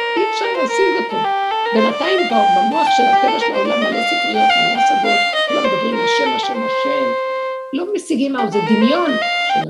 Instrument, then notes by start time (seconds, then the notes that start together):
violin
Already playing: A#4
0.17 A4
0.44 A#4
0.57 C5
0.70 A#4
1.12 A4
1.25 G4
1.51 A4
1.65 A#4
1.78 C5
1.92 D5
2.04 D#5
2.19 F5
2.32 G5
2.74 A5
2.87 G5
3.13 G4
3.28 A4
3.41 A#4
3.55 C5
3.67 D5
3.82 D#5
3.94 F5
4.36 G5
4.50 F5
4.78 G5
5.06 F5
5.36 D#5
5.50 D5
5.64 C5
5.94 A#4
6.26 A4
6.43 G4
6.58 C5
8.38 G4
8.54 A4
8.67 A#4
8.81 C5
8.95 D5
9.09 D#5
9.22 F5
9.50 G5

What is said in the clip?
אי אפשר להשיג אותו. בינתיים במוח של הטבע של העולם מלא ספריות, מלא השגות, כולם מדברים השם, השם, השם, לא משיגים מהו, זה דמיון של